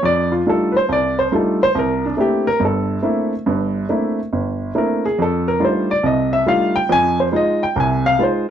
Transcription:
0.03 0.40 F2 medium
0.03 0.31 D5 medium
0.32 0.46 F4 medium
0.46 0.75 G3 medium
0.46 0.76 A3 soft
0.46 0.75 D4 soft
0.46 0.75 D#4 soft
0.46 0.76 F4 medium
0.46 0.75 A4 medium
0.72 0.74 B4 medium
0.77 0.90 C5 medium
0.89 1.26 C2 medium
0.89 1.18 D5 medium
1.19 1.32 C5 medium
1.32 1.61 G3 medium
1.32 1.61 A3 medium
1.32 1.61 D4 soft
1.32 1.61 D#4 medium
1.32 1.61 F4 medium
1.32 1.60 A4 medium
1.63 1.76 C5 loud
1.75 2.12 C2 medium
1.75 2.04 A#4 medium
2.06 2.17 D4 medium
2.17 2.47 A3 medium
2.17 2.47 A#3 soft
2.17 2.47 C4 medium
2.17 2.47 D4 medium
2.17 2.47 E4 medium
2.17 2.46 G4 medium
2.47 2.61 A#4 medium
2.60 2.97 G1 medium
2.60 2.97 G2 medium
2.65 3.29 A4 medium
3.03 3.32 A3 medium
3.03 3.33 A#3 soft
3.03 3.33 C4 medium
3.03 3.33 D4 medium
3.03 3.33 E4 medium
3.46 3.83 G1 medium
3.46 3.83 G2 medium
3.89 4.19 A3 medium
3.89 4.19 A#3 soft
3.89 4.19 C4 soft
3.89 4.19 D4 soft
3.89 4.19 E4 medium
4.33 4.69 G1 medium
4.75 5.04 A3 medium
4.75 5.04 A#3 medium
4.75 5.05 C4 medium
4.75 5.04 D4 soft
4.75 5.05 E4 medium
4.75 5.04 A#4 medium
5.05 5.19 G#4 medium
5.18 5.55 F2 medium
5.18 5.47 A4 medium
5.48 5.62 A#4 medium
5.60 5.90 G3 medium
5.60 5.90 A3 soft
5.60 5.90 D4 soft
5.60 5.90 D#4 soft
5.60 5.90 F4 medium
5.65 5.90 C5 medium
5.91 6.04 D5 medium
6.03 6.41 C2 medium
6.03 6.41 C3 medium
6.03 6.32 D#5 medium
6.33 6.47 E5 medium
6.46 6.76 G3 medium
6.46 6.76 A3 medium
6.46 6.76 D4 soft
6.46 6.76 D#4 medium
6.46 6.76 F4 medium
6.46 6.75 F5 medium
6.76 6.90 G5 medium
6.89 7.27 F2 medium
6.89 7.27 F3 medium
6.89 7.18 G#5 loud
7.20 7.33 C5 medium
7.32 7.62 G#3 medium
7.32 7.62 D#4 medium
7.32 7.62 F4 medium
7.36 7.62 D#5 medium
7.63 7.76 G5 medium
7.76 8.13 C2 medium
7.76 8.13 C3 medium
7.80 8.05 G#5 medium
8.06 8.19 F5 medium
8.19 8.48 G#3 medium
8.19 8.48 D#4 soft
8.19 8.49 F4 medium
8.19 8.22 B4 soft
8.23 8.48 C5 medium

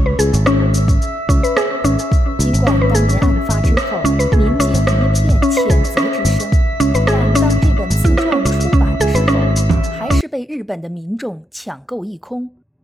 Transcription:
0.00 0.12 C#2 medium
0.00 10.21 E5 medium
0.06 0.18 B4 medium
0.19 0.30 C#2 medium
0.19 0.33 G#4 medium
0.19 shaker medium
0.34 0.96 G#1 loud
0.34 shaker soft
0.46 0.60 C#4 loud
0.46 cross-stick loud
0.46 shaker soft
0.74 shaker medium
0.88 kick medium
0.88 shaker soft
1.02 shaker soft
1.29 1.40 C#2 medium
1.29 1.42 C#4 loud
1.29 kick loud
1.29 shaker medium
1.43 1.55 B4 medium
1.43 shaker soft
1.57 1.71 G#4 medium
1.57 cross-stick loud
1.57 shaker soft
1.84 1.95 G#1 medium
1.84 1.98 C#4 medium
1.84 shaker medium
1.99 shaker soft
2.12 kick loud
2.12 shaker soft
2.39 2.50 C#2 medium
2.39 shaker medium
2.53 3.17 G#1 medium
2.53 shaker soft
2.67 2.80 C#4 loud
2.67 cross-stick loud
2.67 shaker soft
2.82 2.93 B4 medium
2.95 3.08 G#4 medium
2.95 shaker medium
3.09 shaker soft
3.22 3.33 G#1 medium
3.22 3.36 C#4 loud
3.22 kick loud
3.22 shaker soft
3.49 3.60 G#1 medium
3.49 shaker medium
3.64 3.74 E2 medium
3.64 kick loud
3.64 shaker soft
3.77 cross-stick loud
3.77 shaker soft
4.04 4.25 C#2 medium
4.04 4.18 C#4 loud
4.04 shaker medium
4.19 4.31 B4 medium
4.19 shaker soft
4.32 4.53 C#2 medium
4.32 4.46 G#4 medium
4.32 kick loud
4.32 shaker soft
4.59 4.70 C#2 medium
4.59 4.73 C#4 loud
4.59 shaker medium
4.74 5.37 G#1 medium
4.74 shaker soft
4.87 cross-stick loud
4.87 shaker soft
5.15 shaker medium
5.29 kick loud
5.29 shaker soft
5.42 5.55 C#4 medium
5.42 shaker soft
5.57 5.69 B4 medium
5.70 5.80 C#2 medium
5.70 5.83 G#4 medium
5.70 kick loud
5.70 shaker medium
5.85 shaker soft
5.97 6.11 C#4 medium
5.97 cross-stick loud
5.97 shaker soft
6.25 6.36 G#1 medium
6.25 shaker medium
6.40 shaker soft
6.52 kick loud
6.52 shaker soft
6.80 6.91 C#2 medium
6.80 6.93 C#4 medium
6.80 shaker medium
6.94 7.57 G#1 medium
6.94 7.06 B4 medium
6.94 shaker soft
7.07 7.21 G#4 medium
7.07 cross-stick loud
7.07 shaker soft
7.35 7.49 C#4 loud
7.35 shaker medium
7.50 shaker soft
7.63 7.73 G#1 medium
7.63 kick loud
7.63 shaker soft
7.90 8.01 G#1 medium
7.90 shaker medium
8.04 8.14 E2 medium
8.04 8.12 E4 medium
8.04 kick loud
8.04 shaker soft
8.17 8.31 E4 medium
8.17 cross-stick medium
8.17 shaker soft
8.32 8.44 C#4 loud
8.45 8.66 C#2 medium
8.45 8.58 C#4 medium
8.45 shaker medium
8.60 shaker soft
8.73 8.94 C#2 medium
8.73 8.99 C#4 medium
8.73 kick loud
8.73 shaker soft
9.00 9.11 C#2 medium
9.00 9.14 G#4 medium
9.00 shaker medium
9.14 9.77 G#1 medium
9.14 9.27 B4 medium
9.14 shaker soft
9.28 9.41 C#4 loud
9.28 cross-stick medium
9.28 shaker soft
9.56 shaker medium
9.70 kick medium
9.70 low conga medium
9.70 shaker soft
9.84 shaker soft
10.10 10.21 C#2 medium
10.10 10.21 C#4 loud
10.10 kick loud
10.10 shaker medium

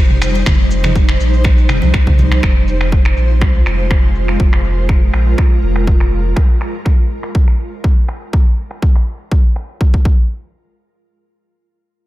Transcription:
0.00 0.43 F1 medium
0.00 2.39 G3 medium
0.00 2.39 D#4 medium
0.00 4.36 C5 medium
0.10 mid tom medium
0.22 finger snap medium
0.22 shaker medium
0.35 muted conga soft
0.35 shaker soft
0.46 1.17 F1 loud
0.46 finger snap medium
0.46 kick loud
0.46 low conga loud
0.46 shaker medium
0.71 muted conga medium
0.71 shaker loud
0.84 finger snap medium
0.84 mid tom medium
0.84 high conga loud
0.84 shaker soft
0.96 kick loud
0.96 shaker medium
1.09 finger snap medium
1.09 muted conga soft
1.09 high conga medium
1.20 1.71 A#1 medium
1.20 shaker medium
1.33 shaker soft
1.44 finger snap medium
1.44 kick loud
1.44 muted conga soft
1.44 shaker medium
1.58 shaker soft
1.69 1.80 F1 medium
1.69 finger snap medium
1.69 mid tom medium
1.69 shaker medium
1.82 1.92 C2 loud
1.82 high conga loud
1.82 shaker soft
1.94 2.40 C2 medium
1.94 finger snap medium
1.94 kick loud
1.94 muted conga soft
1.94 shaker medium
2.07 kick medium
2.07 low conga medium
2.18 mid tom medium
2.18 high conga medium
2.18 shaker medium
2.32 finger snap medium
2.32 muted conga medium
2.32 shaker soft
2.43 3.14 F1 loud
2.43 6.33 G#3 medium
2.43 6.33 F4 medium
2.43 finger snap medium
2.43 kick loud
2.43 shaker medium
2.68 shaker medium
2.81 finger snap medium
2.81 shaker soft
2.92 kick loud
2.92 shaker soft
3.05 finger snap medium
3.17 3.43 A#1 medium
3.17 shaker medium
3.30 shaker soft
3.41 3.62 C2 medium
3.41 finger snap medium
3.41 kick loud
3.41 shaker soft
3.55 shaker soft
3.66 4.37 F1 medium
3.66 finger snap medium
3.66 shaker medium
3.79 shaker soft
3.91 finger snap medium
3.91 kick loud
4.15 shaker medium
4.28 finger snap medium
4.28 shaker soft
4.40 5.10 F1 loud
4.40 6.35 A#4 medium
4.40 kick loud
4.53 finger snap medium
4.64 shaker medium
4.78 shaker soft
4.89 finger snap medium
4.89 kick loud
5.14 5.34 A#1 medium
5.14 finger snap medium
5.14 shaker medium
5.27 shaker soft
5.38 finger snap medium
5.38 kick loud
5.51 shaker soft
5.63 6.33 F1 loud
5.63 shaker medium
5.76 finger snap medium
5.76 shaker soft
5.87 kick loud
6.00 finger snap medium
6.12 shaker medium
6.25 shaker soft
6.36 finger snap medium
6.36 kick loud
6.61 finger snap medium
6.61 shaker medium
6.74 shaker soft
6.85 finger snap medium
6.85 kick loud
7.10 shaker medium
7.23 finger snap medium
7.23 shaker soft
7.35 kick loud
7.48 finger snap medium
7.59 shaker medium
7.73 shaker soft
7.84 finger snap medium
7.84 kick loud
8.09 finger snap medium
8.09 shaker medium
8.22 shaker soft
8.33 finger snap medium
8.33 kick loud
8.58 shaker medium
8.71 finger snap medium
8.82 kick loud
8.96 finger snap medium
9.07 shaker medium
9.20 shaker soft
9.31 finger snap medium
9.31 kick loud
9.56 finger snap medium
9.69 shaker soft
9.81 finger snap loud
9.81 kick loud
9.94 kick medium
10.05 kick loud

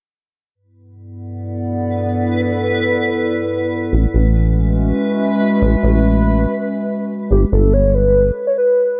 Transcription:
0.55 3.93 G2 medium
0.55 6.47 B4 medium
0.63 4.47 B3 medium
0.63 5.27 E4 medium
0.78 3.93 A4 medium
0.78 4.77 F#5 medium
0.92 3.93 D5 medium
3.93 4.07 A1 medium
3.93 7.31 G#3 medium
3.93 7.31 C#4 medium
4.12 4.93 A1 medium
4.12 7.31 B4 medium
4.19 7.31 F#4 medium
4.35 7.31 E5 medium
5.62 5.76 A1 loud
5.83 6.47 A1 medium
7.31 7.45 G1 loud
7.31 7.41 G4 loud
7.52 8.31 G1 medium
7.52 7.75 A4 loud
7.73 7.96 C#5 loud
7.95 8.47 B4 loud
8.47 8.52 C#5 loud
8.58 8.99 B4 loud

